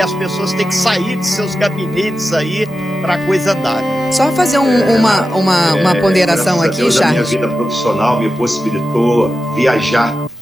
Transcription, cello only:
0.01 F#3
1.31 G3
1.75 A3
2.62 F#3
3.06 D4
3.51 C4
4.40 B3
5.29 A3
6.18 F#3
6.62 G3

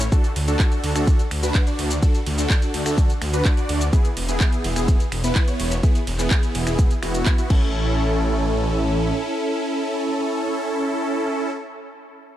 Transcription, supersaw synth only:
0.12 D4 F#4 A4
0.48 D4 F#4 A4
0.95 D4 F#4 A4
1.43 D4 F#4 B4
1.67 D4 F#4 D5
2.02 D4 F#4 A4
2.38 D4 F#4 A4
2.86 D4 F#4 A4
3.33 D4 F#4 B4
3.57 D4 F#4 D5
3.93 B3 E4 G#4
4.29 B3 E4 G#4
4.76 B3 E4 G#4
5.24 B3 E4 B4
5.48 B3 E4 C#5
5.83 B3 E4 G#4
6.19 B3 E4 G#4
6.67 B3 E4 G#4
7.03 B3 E4 F#4
7.38 B3 E4 F#4
7.50 C#4 E4 A4

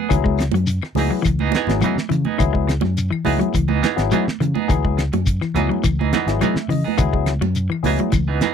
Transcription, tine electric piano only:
0.09 F#3 B3 E4 G#4
0.96 F#3 B3 E4 G#4
1.68 F#3 B3 E4 G#4
2.39 F#3 B3 E4 G#4
3.25 F#3 B3 E4 G#4
3.96 F#3 B3 E4 G#4
4.68 F#3 B3 E4 G#4
5.56 F#3 B3 E4 G#4
6.13 F#5
6.27 F#3 B3 E4 G#4
6.41 E5
6.70 D#5
6.98 F#3 B3 E4 G#4
7.83 F#3 B3 E4 G#4

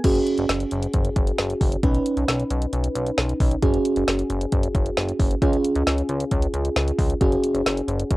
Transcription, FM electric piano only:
0.04 C#4 F#4 G#4
1.83 C#4 D#4 B4
3.62 C#4 F#4 G#4
5.42 C#4 F4 G#4
7.21 C#4 F#4 G#4

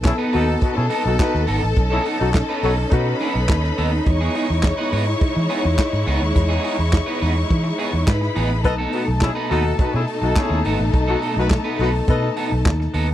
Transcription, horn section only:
0.04 C#4 E4 G#4
0.33 D#4 F#4 A4
0.61 D#4 F#4 B4
0.76 C#4 E4 G#4
1.04 D#4 F#4 A4
1.18 D#4 F#4 B4
1.90 C#4 E4 G#4
2.19 D#4 F#4 A4
2.62 F#4 A4 C#5
2.90 D#4 F#4 B4
8.64 A4 B4 D#5
8.92 D#4 F#4 B4
9.21 C#4 E4 G#4
9.49 D#4 F#4 A4
9.78 D#4 F#4 B4
9.93 C#4 E4 G#4
10.21 D#4 F#4 A4
10.36 C#4 E4 G#4
11.08 D#4 F#4 A4
11.37 D#4 F#4 B4
11.80 D#4 F#4 B4
12.08 A4 B4 D#5

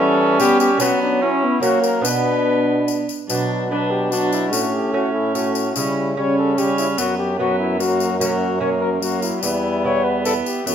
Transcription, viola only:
0.00 C#4
0.81 B3
1.22 C#4
1.62 A#3
2.05 B3
3.29 D4
3.71 D4
4.11 D4
4.51 C#4
5.75 C#4
6.17 C#4
6.56 C#4
6.98 B3
7.39 B3
7.80 A#3
8.22 A#3
8.61 A#3
9.03 A#3
9.43 B3
10.66 B3

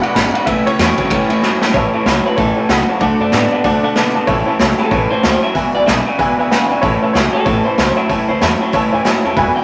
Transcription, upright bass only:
0.04 muted upright bass stroke
0.15 G#1
0.35 muted upright bass stroke
0.47 A1
0.66 C#2
0.79 E2
1.10 D2
1.30 F#2
1.42 F#2
1.61 E2
1.74 A1
1.93 muted upright bass stroke
2.06 C#2
2.38 A1
2.69 C#2
3.01 D2
3.20 F#2
3.33 A2
3.64 F#2
3.84 B2
3.97 B2
4.16 G#1
4.28 A1
4.60 C#2
4.79 muted upright bass stroke
4.91 A1
5.12 muted upright bass stroke
5.25 D2
5.55 E1
5.76 G#1
5.88 B1
6.19 A1
6.39 C#2
6.51 D2
6.70 G#1
6.83 A1
7.02 muted upright bass stroke
7.15 C#2
7.46 A1
7.78 C#2
7.97 muted upright bass stroke
8.10 A1
8.28 C#2
8.42 E2
8.61 muted upright bass stroke
8.73 D2
8.93 F#2
9.06 F#2
9.25 E2
9.36 E1

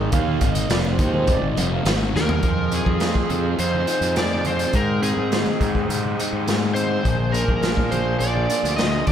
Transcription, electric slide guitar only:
2.17 A#4
2.75 G#4
3.60 C5
4.17 D5
4.47 C5
4.75 A#4
5.03 G#4
6.75 C5
7.32 A#4
7.91 C5
8.19 D5
8.77 D#5
9.07 D5

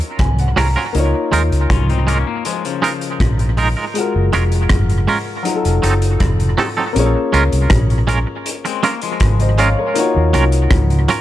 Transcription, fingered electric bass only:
0.20 C2
0.57 C2
0.95 C#2
1.33 D#2
1.51 C#2
1.71 C2
3.21 A#1
4.16 F#1
4.34 F1
4.71 F#1
5.65 F1
5.84 F#1
6.21 F1
6.96 A#1
7.34 C#2
7.53 C2
7.71 A#1
9.21 G#1
10.16 D#2
10.35 C2
10.71 C#2

